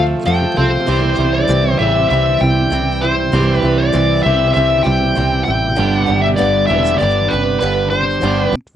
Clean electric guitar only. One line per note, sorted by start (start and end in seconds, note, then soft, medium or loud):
0.00 0.25 F3 medium
0.00 0.88 A3 medium
0.00 0.56 C4 medium
0.26 0.87 F3 medium
0.57 0.88 C4 medium
0.87 1.82 C3 medium
0.87 1.81 E3 medium
0.87 1.81 G3 medium
0.87 1.79 C4 medium
0.87 1.78 G4 medium
1.79 3.32 C3 medium
1.79 3.32 E3 medium
1.79 3.35 G3 medium
1.79 3.31 C4 medium
1.79 3.35 G4 medium
3.33 4.23 C3 medium
3.33 4.24 E3 medium
3.33 4.27 G3 loud
3.33 4.24 C4 medium
3.33 4.25 G4 loud
4.25 5.78 C3 medium
4.25 5.78 E3 medium
4.25 5.78 G3 medium
4.25 5.77 C4 medium
4.25 5.80 G4 medium
5.77 6.72 G2 medium
5.77 6.68 D3 medium
5.77 6.71 G3 medium
5.77 6.70 B3 medium
5.77 6.70 D4 loud
5.77 6.70 G4 loud
6.70 8.22 G2 medium
6.70 8.22 D3 medium
6.70 8.24 G3 medium
6.70 8.22 B3 medium
6.70 8.21 D4 medium
6.70 8.25 G4 medium
8.23 8.56 G2 loud
8.23 8.56 D3 medium
8.23 8.56 G3 medium
8.23 8.56 B3 medium
8.23 8.56 D4 medium
8.23 8.56 G4 loud